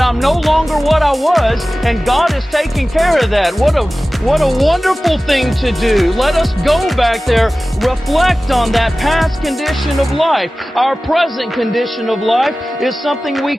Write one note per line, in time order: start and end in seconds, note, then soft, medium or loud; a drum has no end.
0.00 0.20 C#2 loud
0.00 10.13 D#4 medium
0.00 10.14 A#4 medium
0.00 4.90 F5 medium
0.21 0.43 F1 loud
0.21 snare soft
0.21 open hi-hat loud
0.21 shaker medium
0.34 kick medium
0.34 closed hi-hat medium
0.44 0.66 D#1 loud
0.44 kick loud
0.44 snare loud
0.44 clap loud
0.44 closed hi-hat medium
0.44 shaker medium
0.67 1.01 D#1 medium
0.67 open hi-hat medium
0.67 shaker medium
0.80 closed hi-hat soft
0.86 closed hi-hat medium
0.90 kick loud
0.90 closed hi-hat medium
0.90 open hi-hat medium
1.14 open hi-hat loud
1.14 shaker medium
1.26 2.39 A#3 loud
1.26 2.39 D#4 medium
1.26 2.39 F#4 loud
1.26 closed hi-hat soft
1.37 kick loud
1.37 snare loud
1.37 clap loud
1.37 closed hi-hat medium
1.37 shaker medium
1.50 1.81 F1 medium
1.50 kick medium
1.50 snare medium
1.60 open hi-hat medium
1.60 shaker medium
1.73 closed hi-hat soft
1.83 2.17 D#1 medium
1.83 kick loud
1.83 closed hi-hat medium
1.83 shaker medium
1.95 snare medium
2.06 open hi-hat loud
2.06 shaker medium
2.19 closed hi-hat soft
2.29 kick loud
2.29 snare loud
2.29 clap loud
2.29 closed hi-hat medium
2.29 shaker medium
2.52 snare soft
2.52 open hi-hat medium
2.52 shaker medium
2.65 2.74 D#1 medium
2.65 snare soft
2.65 closed hi-hat soft
2.70 closed hi-hat medium
2.75 3.09 D#1 loud
2.75 kick loud
2.75 closed hi-hat medium
2.75 shaker medium
2.89 shaker soft
2.98 3.09 A#3 medium
2.98 3.09 D#4 medium
2.98 3.09 F#4 loud
2.98 open hi-hat loud
2.98 shaker medium
3.11 3.24 A#3 loud
3.11 3.24 D#4 medium
3.11 3.24 A#4 loud
3.11 closed hi-hat soft
3.11 shaker medium
3.21 kick loud
3.21 snare loud
3.21 clap loud
3.21 closed hi-hat medium
3.21 shaker medium
3.35 shaker soft
3.45 open hi-hat medium
3.45 shaker medium
3.57 3.89 C#2 loud
3.57 closed hi-hat soft
3.57 shaker medium
3.68 kick loud
3.68 closed hi-hat medium
3.68 shaker medium
3.81 shaker soft
3.91 4.12 F1 medium
3.91 snare soft
3.91 open hi-hat loud
3.91 shaker medium
4.03 kick medium
4.03 closed hi-hat medium
4.03 shaker medium
4.14 4.35 D#1 loud
4.14 kick loud
4.14 snare loud
4.14 clap loud
4.14 closed hi-hat medium
4.14 shaker medium
4.27 shaker soft
4.37 4.71 D#1 medium
4.37 open hi-hat medium
4.37 shaker medium
4.50 closed hi-hat soft
4.50 shaker medium
4.55 closed hi-hat medium
4.60 4.68 A#4 medium
4.60 kick loud
4.60 closed hi-hat medium
4.60 open hi-hat medium
4.60 shaker medium
4.73 4.79 A#4 medium
4.73 10.14 F#5 medium
4.73 shaker soft
4.83 4.93 A#3 medium
4.83 4.93 D#4 medium
4.83 4.93 F#4 loud
4.83 5.48 A#4 medium
4.83 open hi-hat loud
4.83 shaker medium
4.96 6.65 A#3 loud
4.96 6.65 D#4 loud
4.96 6.65 F#4 loud
4.96 closed hi-hat soft
4.96 closed hi-hat medium
4.96 shaker medium
5.06 kick loud
5.06 snare loud
5.06 clap loud
5.06 closed hi-hat medium
5.06 shaker medium
5.19 kick medium
5.19 snare medium
5.19 shaker soft
5.29 open hi-hat medium
5.29 shaker medium
5.42 5.74 C#2 loud
5.42 closed hi-hat medium
5.42 shaker medium
5.52 kick loud
5.52 closed hi-hat medium
5.52 shaker medium
5.65 snare medium
5.65 shaker soft
5.75 5.97 F1 medium
5.75 open hi-hat loud
5.75 shaker medium
5.88 closed hi-hat medium
5.88 shaker medium
5.98 6.20 D#1 loud
5.98 kick loud
5.98 snare loud
5.98 clap loud
5.98 closed hi-hat medium
5.98 shaker medium
6.12 shaker soft
6.21 6.43 D#1 loud
6.21 snare soft
6.21 open hi-hat medium
6.21 shaker medium
6.34 snare medium
6.34 closed hi-hat soft
6.34 shaker medium
6.39 closed hi-hat medium
6.43 6.78 D#1 loud
6.43 kick loud
6.43 closed hi-hat medium
6.43 shaker medium
6.45 shaker medium
6.58 shaker soft
6.68 6.78 A#3 medium
6.68 6.78 D#4 medium
6.68 6.78 F#4 loud
6.68 open hi-hat loud
6.68 shaker medium
6.80 6.93 A#3 loud
6.80 6.93 D#4 medium
6.80 6.93 A#4 loud
6.80 closed hi-hat medium
6.80 shaker medium
6.90 kick loud
6.90 snare loud
6.90 clap loud
6.90 closed hi-hat medium
6.90 shaker medium
7.04 shaker soft
7.14 snare loud
7.14 open hi-hat medium
7.14 shaker medium
7.26 7.58 C#2 loud
7.26 snare soft
7.26 closed hi-hat medium
7.26 shaker medium
7.37 kick loud
7.37 closed hi-hat medium
7.37 shaker medium
7.49 snare loud
7.49 shaker medium
7.49 shaker soft
7.60 7.81 F1 medium
7.60 snare soft
7.60 open hi-hat loud
7.72 kick medium
7.72 closed hi-hat medium
7.72 shaker medium
7.83 8.04 D#1 loud
7.83 kick loud
7.83 snare loud
7.83 clap loud
7.83 closed hi-hat medium
7.83 shaker medium
7.96 shaker soft
8.06 8.40 D#1 loud
8.06 open hi-hat medium
8.06 shaker medium
8.19 closed hi-hat soft
8.19 shaker medium
8.24 closed hi-hat medium
8.29 kick loud
8.29 closed hi-hat medium
8.29 open hi-hat medium
8.29 shaker medium
8.42 8.63 F#1 medium
8.42 shaker soft
8.52 open hi-hat loud
8.52 shaker medium
8.65 8.86 D#1 medium
8.65 9.78 A#3 loud
8.65 9.78 D#4 loud
8.65 9.78 F#4 loud
8.65 closed hi-hat medium
8.65 closed hi-hat soft
8.65 shaker medium
8.75 kick loud
8.75 snare loud
8.75 clap loud
8.75 closed hi-hat medium
8.75 shaker medium
8.88 9.32 D#1 loud
8.88 kick medium
8.88 snare medium
8.88 shaker soft
8.98 open hi-hat medium
8.98 shaker medium
9.11 closed hi-hat medium
9.11 shaker medium
9.21 kick loud
9.21 snare loud
9.21 closed hi-hat medium
9.21 shaker medium
9.34 9.43 D#1 loud
9.34 shaker soft
9.44 open hi-hat loud
9.44 shaker medium
9.57 closed hi-hat medium
9.57 shaker medium
9.67 10.12 C#2 loud
9.67 clap loud
9.67 closed hi-hat medium
9.67 shaker medium
9.81 shaker soft
9.91 snare medium
9.91 open hi-hat medium
9.91 shaker medium
10.03 snare soft
10.03 closed hi-hat medium
10.03 shaker medium
10.09 closed hi-hat medium
10.14 13.54 A#3 medium
10.14 13.54 D#4 medium
10.14 13.54 F#4 medium
10.26 13.54 A#4 medium
10.50 closed hi-hat soft
10.60 clap loud
10.60 closed hi-hat medium
10.83 13.54 F5 medium
10.83 closed hi-hat soft
10.96 closed hi-hat medium
11.06 closed hi-hat medium
11.42 closed hi-hat soft
11.52 clap loud
11.52 closed hi-hat medium
11.75 closed hi-hat medium
11.88 closed hi-hat soft
11.93 closed hi-hat medium
11.98 closed hi-hat medium
12.22 closed hi-hat soft
12.34 closed hi-hat soft
12.44 clap loud
12.44 closed hi-hat medium
12.68 closed hi-hat soft
12.80 closed hi-hat soft
12.91 closed hi-hat medium
13.14 closed hi-hat soft
13.27 closed hi-hat soft
13.37 clap loud
13.37 closed hi-hat medium